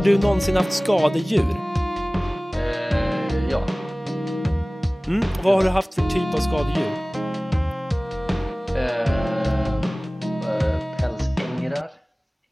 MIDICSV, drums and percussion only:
0, 0, Header, 1, 2, 480
1, 0, Start_track
1, 0, Key_signature, -4, "minor"
1, 0, Tempo, 769231
1, 1818, Time_signature, 4, 2, 24, 8
1, 7371, End_track
2, 0, Start_track
2, 0, Title_t, "Drums"
2, 23, Note_on_c, 9, 42, 36
2, 85, Note_off_c, 9, 42, 0
2, 134, Note_on_c, 9, 42, 76
2, 134, Note_on_c, 9, 54, 62
2, 197, Note_off_c, 9, 42, 0
2, 197, Note_off_c, 9, 54, 0
2, 263, Note_on_c, 9, 42, 51
2, 263, Note_on_c, 9, 54, 36
2, 326, Note_off_c, 9, 42, 0
2, 326, Note_off_c, 9, 54, 0
2, 373, Note_on_c, 9, 38, 121
2, 373, Note_on_c, 9, 42, 77
2, 373, Note_on_c, 9, 54, 28
2, 436, Note_off_c, 9, 38, 0
2, 436, Note_off_c, 9, 42, 0
2, 436, Note_off_c, 9, 54, 0
2, 502, Note_on_c, 9, 42, 36
2, 565, Note_off_c, 9, 42, 0
2, 613, Note_on_c, 9, 42, 76
2, 613, Note_on_c, 9, 54, 60
2, 675, Note_off_c, 9, 42, 0
2, 675, Note_off_c, 9, 54, 0
2, 742, Note_on_c, 9, 42, 51
2, 742, Note_on_c, 9, 54, 35
2, 804, Note_off_c, 9, 42, 0
2, 804, Note_off_c, 9, 54, 0
2, 854, Note_on_c, 9, 42, 75
2, 854, Note_on_c, 9, 54, 27
2, 856, Note_on_c, 9, 36, 115
2, 916, Note_off_c, 9, 42, 0
2, 916, Note_off_c, 9, 54, 0
2, 918, Note_off_c, 9, 36, 0
2, 1095, Note_on_c, 9, 42, 75
2, 1095, Note_on_c, 9, 54, 60
2, 1096, Note_on_c, 9, 36, 108
2, 1157, Note_off_c, 9, 42, 0
2, 1157, Note_off_c, 9, 54, 0
2, 1158, Note_off_c, 9, 36, 0
2, 1224, Note_on_c, 9, 42, 49
2, 1224, Note_on_c, 9, 54, 33
2, 1287, Note_off_c, 9, 42, 0
2, 1287, Note_off_c, 9, 54, 0
2, 1336, Note_on_c, 9, 38, 117
2, 1336, Note_on_c, 9, 42, 77
2, 1336, Note_on_c, 9, 54, 27
2, 1399, Note_off_c, 9, 38, 0
2, 1399, Note_off_c, 9, 42, 0
2, 1399, Note_off_c, 9, 54, 0
2, 1575, Note_on_c, 9, 42, 76
2, 1575, Note_on_c, 9, 54, 64
2, 1638, Note_off_c, 9, 42, 0
2, 1638, Note_off_c, 9, 54, 0
2, 1705, Note_on_c, 9, 42, 51
2, 1705, Note_on_c, 9, 54, 36
2, 1767, Note_off_c, 9, 42, 0
2, 1767, Note_off_c, 9, 54, 0
2, 1816, Note_on_c, 9, 36, 115
2, 1817, Note_on_c, 9, 42, 78
2, 1817, Note_on_c, 9, 54, 27
2, 1878, Note_off_c, 9, 36, 0
2, 1880, Note_off_c, 9, 42, 0
2, 1880, Note_off_c, 9, 54, 0
2, 1944, Note_on_c, 9, 38, 36
2, 1944, Note_on_c, 9, 42, 36
2, 2006, Note_off_c, 9, 38, 0
2, 2006, Note_off_c, 9, 42, 0
2, 2054, Note_on_c, 9, 42, 75
2, 2054, Note_on_c, 9, 54, 63
2, 2117, Note_off_c, 9, 42, 0
2, 2117, Note_off_c, 9, 54, 0
2, 2184, Note_on_c, 9, 42, 51
2, 2184, Note_on_c, 9, 54, 37
2, 2246, Note_off_c, 9, 42, 0
2, 2246, Note_off_c, 9, 54, 0
2, 2295, Note_on_c, 9, 38, 115
2, 2295, Note_on_c, 9, 42, 76
2, 2295, Note_on_c, 9, 54, 28
2, 2358, Note_off_c, 9, 38, 0
2, 2358, Note_off_c, 9, 42, 0
2, 2358, Note_off_c, 9, 54, 0
2, 2425, Note_on_c, 9, 42, 36
2, 2487, Note_off_c, 9, 42, 0
2, 2536, Note_on_c, 9, 42, 75
2, 2536, Note_on_c, 9, 54, 63
2, 2599, Note_off_c, 9, 42, 0
2, 2599, Note_off_c, 9, 54, 0
2, 2664, Note_on_c, 9, 42, 50
2, 2664, Note_on_c, 9, 54, 36
2, 2727, Note_off_c, 9, 42, 0
2, 2727, Note_off_c, 9, 54, 0
2, 2776, Note_on_c, 9, 36, 112
2, 2777, Note_on_c, 9, 42, 79
2, 2777, Note_on_c, 9, 54, 28
2, 2839, Note_off_c, 9, 36, 0
2, 2839, Note_off_c, 9, 42, 0
2, 2839, Note_off_c, 9, 54, 0
2, 3016, Note_on_c, 9, 36, 104
2, 3016, Note_on_c, 9, 42, 76
2, 3016, Note_on_c, 9, 54, 64
2, 3078, Note_off_c, 9, 36, 0
2, 3078, Note_off_c, 9, 42, 0
2, 3078, Note_off_c, 9, 54, 0
2, 3144, Note_on_c, 9, 42, 49
2, 3144, Note_on_c, 9, 54, 35
2, 3206, Note_off_c, 9, 42, 0
2, 3206, Note_off_c, 9, 54, 0
2, 3258, Note_on_c, 9, 38, 115
2, 3258, Note_on_c, 9, 42, 75
2, 3258, Note_on_c, 9, 54, 28
2, 3320, Note_off_c, 9, 38, 0
2, 3320, Note_off_c, 9, 42, 0
2, 3320, Note_off_c, 9, 54, 0
2, 3498, Note_on_c, 9, 42, 79
2, 3498, Note_on_c, 9, 54, 65
2, 3561, Note_off_c, 9, 42, 0
2, 3561, Note_off_c, 9, 54, 0
2, 3626, Note_on_c, 9, 42, 50
2, 3626, Note_on_c, 9, 54, 38
2, 3688, Note_off_c, 9, 42, 0
2, 3688, Note_off_c, 9, 54, 0
2, 3736, Note_on_c, 9, 36, 117
2, 3737, Note_on_c, 9, 42, 78
2, 3737, Note_on_c, 9, 54, 28
2, 3799, Note_off_c, 9, 36, 0
2, 3800, Note_off_c, 9, 42, 0
2, 3800, Note_off_c, 9, 54, 0
2, 3864, Note_on_c, 9, 42, 37
2, 3927, Note_off_c, 9, 42, 0
2, 3974, Note_on_c, 9, 42, 77
2, 3974, Note_on_c, 9, 54, 68
2, 4036, Note_off_c, 9, 42, 0
2, 4036, Note_off_c, 9, 54, 0
2, 4103, Note_on_c, 9, 42, 51
2, 4103, Note_on_c, 9, 54, 38
2, 4166, Note_off_c, 9, 42, 0
2, 4166, Note_off_c, 9, 54, 0
2, 4213, Note_on_c, 9, 38, 116
2, 4213, Note_on_c, 9, 42, 80
2, 4213, Note_on_c, 9, 54, 29
2, 4276, Note_off_c, 9, 38, 0
2, 4276, Note_off_c, 9, 42, 0
2, 4276, Note_off_c, 9, 54, 0
2, 4341, Note_on_c, 9, 42, 35
2, 4404, Note_off_c, 9, 42, 0
2, 4454, Note_on_c, 9, 42, 75
2, 4454, Note_on_c, 9, 54, 66
2, 4516, Note_off_c, 9, 42, 0
2, 4516, Note_off_c, 9, 54, 0
2, 4582, Note_on_c, 9, 42, 53
2, 4582, Note_on_c, 9, 54, 38
2, 4645, Note_off_c, 9, 42, 0
2, 4645, Note_off_c, 9, 54, 0
2, 4694, Note_on_c, 9, 42, 78
2, 4694, Note_on_c, 9, 54, 29
2, 4697, Note_on_c, 9, 36, 108
2, 4756, Note_off_c, 9, 42, 0
2, 4756, Note_off_c, 9, 54, 0
2, 4759, Note_off_c, 9, 36, 0
2, 4934, Note_on_c, 9, 42, 76
2, 4934, Note_on_c, 9, 54, 64
2, 4937, Note_on_c, 9, 36, 101
2, 4996, Note_off_c, 9, 42, 0
2, 4996, Note_off_c, 9, 54, 0
2, 4999, Note_off_c, 9, 36, 0
2, 5062, Note_on_c, 9, 42, 50
2, 5062, Note_on_c, 9, 54, 37
2, 5124, Note_off_c, 9, 42, 0
2, 5124, Note_off_c, 9, 54, 0
2, 5174, Note_on_c, 9, 38, 115
2, 5174, Note_on_c, 9, 42, 78
2, 5174, Note_on_c, 9, 54, 30
2, 5236, Note_off_c, 9, 38, 0
2, 5236, Note_off_c, 9, 42, 0
2, 5236, Note_off_c, 9, 54, 0
2, 5414, Note_on_c, 9, 42, 77
2, 5414, Note_on_c, 9, 54, 68
2, 5476, Note_off_c, 9, 42, 0
2, 5476, Note_off_c, 9, 54, 0
2, 5544, Note_on_c, 9, 42, 53
2, 5544, Note_on_c, 9, 54, 39
2, 5606, Note_off_c, 9, 42, 0
2, 5606, Note_off_c, 9, 54, 0
2, 5654, Note_on_c, 9, 42, 80
2, 5654, Note_on_c, 9, 54, 29
2, 5657, Note_on_c, 9, 36, 117
2, 5717, Note_off_c, 9, 42, 0
2, 5717, Note_off_c, 9, 54, 0
2, 5719, Note_off_c, 9, 36, 0
2, 5783, Note_on_c, 9, 42, 38
2, 5845, Note_off_c, 9, 42, 0
2, 5894, Note_on_c, 9, 42, 81
2, 5894, Note_on_c, 9, 54, 68
2, 5956, Note_off_c, 9, 42, 0
2, 5956, Note_off_c, 9, 54, 0
2, 6024, Note_on_c, 9, 42, 53
2, 6024, Note_on_c, 9, 54, 39
2, 6086, Note_off_c, 9, 42, 0
2, 6086, Note_off_c, 9, 54, 0
2, 6134, Note_on_c, 9, 38, 116
2, 6134, Note_on_c, 9, 42, 81
2, 6134, Note_on_c, 9, 54, 30
2, 6197, Note_off_c, 9, 38, 0
2, 6197, Note_off_c, 9, 42, 0
2, 6197, Note_off_c, 9, 54, 0
2, 6264, Note_on_c, 9, 42, 38
2, 6326, Note_off_c, 9, 42, 0
2, 6374, Note_on_c, 9, 42, 78
2, 6374, Note_on_c, 9, 54, 68
2, 6436, Note_off_c, 9, 42, 0
2, 6436, Note_off_c, 9, 54, 0
2, 6503, Note_on_c, 9, 42, 54
2, 6503, Note_on_c, 9, 54, 39
2, 6565, Note_off_c, 9, 42, 0
2, 6565, Note_off_c, 9, 54, 0
2, 6615, Note_on_c, 9, 42, 83
2, 6615, Note_on_c, 9, 54, 30
2, 6617, Note_on_c, 9, 36, 109
2, 6677, Note_off_c, 9, 42, 0
2, 6677, Note_off_c, 9, 54, 0
2, 6679, Note_off_c, 9, 36, 0
2, 6744, Note_on_c, 9, 42, 37
2, 6806, Note_off_c, 9, 42, 0
2, 6855, Note_on_c, 9, 42, 82
2, 6855, Note_on_c, 9, 54, 66
2, 6857, Note_on_c, 9, 36, 104
2, 6917, Note_off_c, 9, 42, 0
2, 6917, Note_off_c, 9, 54, 0
2, 6919, Note_off_c, 9, 36, 0
2, 6984, Note_on_c, 9, 42, 54
2, 6984, Note_on_c, 9, 54, 39
2, 7046, Note_off_c, 9, 42, 0
2, 7046, Note_off_c, 9, 54, 0
2, 7096, Note_on_c, 9, 38, 113
2, 7096, Note_on_c, 9, 42, 78
2, 7096, Note_on_c, 9, 48, 62
2, 7096, Note_on_c, 9, 54, 30
2, 7158, Note_off_c, 9, 38, 0
2, 7158, Note_off_c, 9, 42, 0
2, 7158, Note_off_c, 9, 48, 0
2, 7158, Note_off_c, 9, 54, 0
2, 7224, Note_on_c, 9, 42, 38
2, 7224, Note_on_c, 9, 48, 64
2, 7287, Note_off_c, 9, 42, 0
2, 7287, Note_off_c, 9, 48, 0
2, 7335, Note_on_c, 9, 42, 82
2, 7335, Note_on_c, 9, 54, 69
2, 7371, Note_off_c, 9, 42, 0
2, 7371, Note_off_c, 9, 54, 0
2, 7371, End_track
0, 0, End_of_file